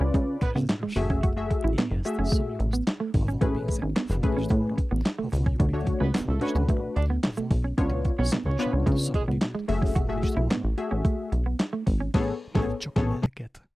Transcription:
Already playing: C#4 F4 B4 D5
0.00 C#2 C#4
0.14 C#3 G#3, kick, closed hi-hat
0.42 B3 B4, muted clean electric guitar stroke, kick, closed hi-hat
0.55 C#2 B3
0.69 snare, clap, closed hi-hat
0.83 G#3
0.96 F#1 A3 F#4 G#4 E5, muted clean electric guitar stroke, open hi-hat
1.10 C#4, kick
1.23 F#4, kick, closed hi-hat
1.36 A3 F#4 G#4 E5
1.50 muted clean electric guitar stroke, kick, closed hi-hat
1.64 A1 E4
1.78 B3, snare, clap, closed hi-hat
1.91 F#1
2.05 A3 F#4 G#4 E5, muted clean electric guitar stroke, closed hi-hat
2.19 F#1 C#4
2.32 A3, kick, closed hi-hat
2.59 A1, muted clean electric guitar stroke, closed hi-hat
2.73 B3
2.87 snare, clap, closed hi-hat
3.00 A3
3.14 G#1, muted clean electric guitar stroke, kick, open hi-hat
3.28 C#4
3.41 A1 A3 C#4 G#4 B4, kick, closed hi-hat
3.68 muted clean electric guitar stroke, kick, closed hi-hat
3.82 G#1 C#4
3.96 B3, snare, clap, closed hi-hat
4.10 F#1 G#4 B4
4.23 A3 C#4 G#4 B4, muted clean electric guitar stroke, kick, closed hi-hat
4.37 A1 C#4
4.50 A2 A3, kick, closed hi-hat
4.78 muted clean electric guitar stroke, kick, closed hi-hat
4.91 A1 B3
5.05 snare, clap, closed hi-hat
5.18 A3
5.32 C#2, muted clean electric guitar stroke, open hi-hat
5.46 C#4, kick
5.59 D2 D4 F#4 C#5, kick, closed hi-hat
5.73 A3 D4 F#4 C#5
5.87 muted clean electric guitar stroke, kick, closed hi-hat
6.00 C#2 B3 C#4 B4
6.14 B3, snare, clap, closed hi-hat
6.28 C#2 A3 A4
6.41 A3 C#4 D4 F#4 B4 C#5, muted clean electric guitar stroke, closed hi-hat
6.55 D2 C#4
6.69 A3, kick, closed hi-hat
6.96 D2 D4 D5, muted clean electric guitar stroke, closed hi-hat
7.10 B3
7.23 snare, clap, closed hi-hat
7.37 A3
7.51 B1, muted clean electric guitar stroke, kick, open hi-hat
7.64 C#4
7.78 C#2 B3 C#4 D4 F4 C#5, kick, closed hi-hat
8.05 muted clean electric guitar stroke, kick, closed hi-hat
8.19 B1 B3 C#4 C#5
8.32 B3, snare, clap, closed hi-hat
8.46 C#2 C#4 F4 C#5
8.59 B3 D4 F4 B4 C#5, muted clean electric guitar stroke, closed hi-hat
8.73 C#2 C#4
8.86 C#3 G#3, kick, closed hi-hat
9.14 G#3 G#4, muted clean electric guitar stroke, kick, closed hi-hat
9.28 C#2 B3
9.41 snare, clap, closed hi-hat
9.55 G#3
9.68 F#1 A3 F#4 G#4 E5, muted clean electric guitar stroke, open hi-hat
9.82 C#4, kick
9.95 F#4, kick, closed hi-hat
10.09 A3 F#4 G#4 E5
10.23 muted clean electric guitar stroke, kick, closed hi-hat
10.37 B1 E4
10.50 B3, snare, clap, closed hi-hat
10.64 A1
10.78 A3 F#4 G#4 E5, muted clean electric guitar stroke, closed hi-hat
10.91 A1 C#4
11.05 A3, kick, closed hi-hat
11.32 B1, muted clean electric guitar stroke, closed hi-hat
11.46 B3
11.59 snare, clap, closed hi-hat
11.73 A3
11.86 G#1, muted clean electric guitar stroke, kick, open hi-hat
12.00 C#4
12.14 A1 B3 G#4 A4 C#5, kick, snare, crash
12.55 A1 B3 G#4 A4 C#5, kick, snare
12.96 A1 B3 G#4 A4 C#5, kick, snare
13.22 B3 G#4 A4

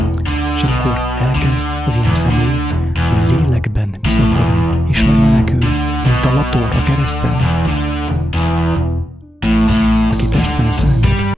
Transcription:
0.00 E1 E2
0.26 D2 D3
0.67 B1 B2
1.35 D2 D3
2.04 E1 E2
2.27 D2 D3
2.70 E1 E2
2.96 E1 E2
3.37 E1 E2
4.03 A1 A2
4.28 E1 E2
4.70 E1 E2
4.95 A1 A2
5.37 E1 E2
5.63 D2 D3
6.04 B1 B2
6.73 D2 D3
7.41 E1 E2
7.65 D2 D3
8.08 E1 E2
8.34 E1 E2
8.76 E1 E2
9.43 A1 A2
9.68 A1 A2, kick, open hi-hat
10.11 A1 A2, open hi-hat
10.34 D2 D3, snare, open hi-hat
10.78 A1 A2, kick, open hi-hat
11.03 G2 G3, kick, open hi-hat

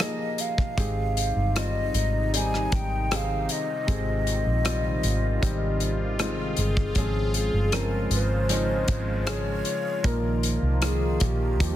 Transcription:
Already playing: G4 A#4
0.00 F3 A#3 D#4 G#4 D#5, cross-stick, closed hi-hat
0.38 F5, closed hi-hat
0.58 kick
0.77 G#1 C3 D#3 G#3 C4 D#4 G4 G#4, kick, closed hi-hat
1.17 closed hi-hat
1.36 G1
1.55 G3 C4 D#4 F4 D#5, cross-stick, closed hi-hat
1.94 G#1, closed hi-hat
2.33 G3 C4 D#4 G#5, closed hi-hat
2.54 cross-stick
2.72 G#1 G5, kick, closed hi-hat
3.11 C4 D#4 G4 G#4, cross-stick, closed hi-hat
3.16 F5
3.49 D#5, closed hi-hat
3.87 G#1 G#2 C4 D#4 F4 G4 G#4, kick, closed hi-hat
4.27 closed hi-hat
4.46 A#1
4.64 G3 C4 D#4 F4, cross-stick, closed hi-hat
5.03 G#1, closed hi-hat
5.41 G#1 G3 C4 D#4 G4, kick, closed hi-hat
5.80 closed hi-hat
6.19 G#3 C4 D#4 F4, cross-stick, closed hi-hat
6.57 G1 G#4, closed hi-hat
6.77 kick
6.95 G#1 C#3 F3 G#3 C4 C#4 G#4, kick, closed hi-hat
7.34 G#4, closed hi-hat
7.54 G1
7.72 F3 C4 C#4 A#4, cross-stick, closed hi-hat
8.11 G#1 C5, closed hi-hat
8.49 F3 C4 C#4 D#4, closed hi-hat
8.88 G#1, kick, closed hi-hat
9.26 F3 G#3 C#4 G#4 C#5, cross-stick, closed hi-hat
9.65 closed hi-hat
10.03 A#1 A#2 D#3 F3 A#3 D#4 A#4, kick, closed hi-hat
10.43 closed hi-hat
10.62 C2
10.81 F3 A#3 D#4 F4 G#4, cross-stick, closed hi-hat
11.20 A#1, kick, closed hi-hat
11.25 G4
11.60 D#2 F3 G3 A#3 D#4 F4 G4, kick, closed hi-hat

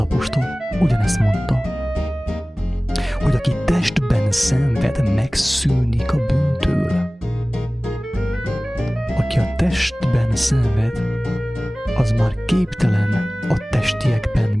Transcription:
Already playing: D2 A4
0.10 D3 A3 C4 F#4 A4 C5
0.28 E5
0.41 D3 A3 C4 F#4 A4 F#5
0.60 E5
0.71 G1 D3 F3 B3 D4 G4 D5
0.91 F5
1.02 G#1 D3 F3 B3 D4 G4 G5
1.22 E5
1.33 B1 D3 F3 B3 D4 G4 F5
1.52 E5
1.64 C2 C3 G3 A#3 D#4 G4 D#5
1.95 D2 C3 G3 A#3 D#4 G4
2.26 D#2 C3 G3 A#3 D#4 G4
2.57 F1 F3 C4 D#4 G#4
2.89 F3 C4 D#4 G#4 F5
3.07 D5
3.20 F3 C4 D#4 G#4 D#5
3.39 C#5
3.50 G#1 D#3 G3 C4 D#4 G#4 C5
3.71 G#4
3.81 D#3 G3 C4 D#4 G#4
4.01 G#4
4.13 D#3 G3 C4 D#4 G#4 C5
4.31 A#4
4.42 C#2 C#3 F3 A#3 F4 G#4
4.75 C#3 F3 A#3 F4 G#4 C#5
5.06 C#3 F3 A#3 F4 G#4
5.36 C2 C3 G3 A#3 E4 G4
5.69 C3 G3 A#3 E4 G4
5.87 A#4
5.98 C3 G3 A#3 E4 G4 C#5
6.17 C5
6.28 F2 F3 C4 D#4 G#4
6.60 F3 C4 D#4 G#4 D#5
6.89 F3 C4 D#4 G#4
7.21 A#1 D#3 G#3 D#4 F4 A#4
7.53 D#3 G#3 D#4 F4 A#4
7.84 D#3 G#3 D#4 F4 G#4 A#4
8.03 A4
8.13 G1 D3 F3 A#3 D4 G4 A#4
8.34 B4
8.44 G#1 D3 F3 A#3 D4 G4 C5
8.64 C#5
8.75 A#1 D3 F3 A#3 D4 G4 D5
8.96 D#5
9.07 C2 C3 G3 A#3 E4 G4 E5
9.39 C3 G3 A#3 E4 G4
9.70 C3 G3 A#3 E4 G4
9.90 C5
10.00 C2 C3 G3 A#3 D#4 G4 C5
10.32 C3 G3 A#3 D#4 G4 A#4
10.51 G#4
10.63 C3 G3 A#3 D#4 G4
10.81 A#4
10.93 A#1 D3 F3 A#3 D4 G#4
11.24 D3 F3 A#3 D4 G#4
11.55 D3 F3 A#3 D4 G#4
11.75 C5
11.85 G#1 G#3 D#4 F4 C5 D5
12.17 G#3 D#4 F4 C5
12.37 A#4
12.49 G#3 D#4 F4 G#4 C5
12.68 B4
12.78 G1 D3 F3 B3 D4 G4
13.12 D3 F3 B3 D4 G4
13.42 D3 F3 B3 D4 G4
13.61 D5
13.71 G#1 D#3 G3 C4 D#4 G#4 D#5
14.04 D#3 G3 C4 D#4 G#4 D5
14.23 C5
14.35 D#3 G3 C4 D#4 G#4 A#4

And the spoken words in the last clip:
apostol, ugyanezt mondta, hogy aki testben szenved, megszűnik a bűntől. Aki a testben szenved, az már képtelen a testiekben